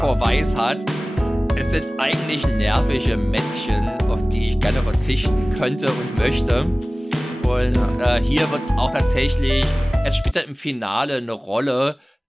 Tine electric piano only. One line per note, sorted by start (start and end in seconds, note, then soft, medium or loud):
0.00 0.24 G3 medium
0.00 0.24 A3 medium
0.00 0.25 D4 medium
0.00 0.26 F#4 medium
0.24 0.86 G3 medium
0.24 0.87 A3 medium
0.24 0.87 D4 medium
0.24 0.87 F#4 medium
1.18 2.19 A3 medium
1.18 2.20 B3 medium
1.18 2.20 E4 medium
1.18 2.20 G#4 loud
2.74 3.36 A3 medium
2.74 3.37 B3 medium
2.74 3.37 E4 medium
2.74 3.38 B4 medium
3.37 3.67 A5 medium
3.69 3.86 G#5 medium
3.87 4.17 E5 medium
3.99 4.84 G3 medium
3.99 4.84 A3 medium
3.99 4.85 D4 medium
3.99 4.85 F#4 medium
5.24 5.86 G3 medium
5.24 5.87 A3 medium
5.24 5.87 D4 medium
5.24 5.87 F#4 medium
6.18 7.19 A3 medium
6.18 7.20 B3 medium
6.18 7.20 E4 medium
6.18 7.20 G#4 loud
7.74 8.36 A3 medium
7.74 8.37 B3 medium
7.74 8.37 E4 medium
7.74 8.38 B4 medium
8.38 8.67 A5 medium
8.69 8.87 G#5 medium
8.87 8.99 E5 medium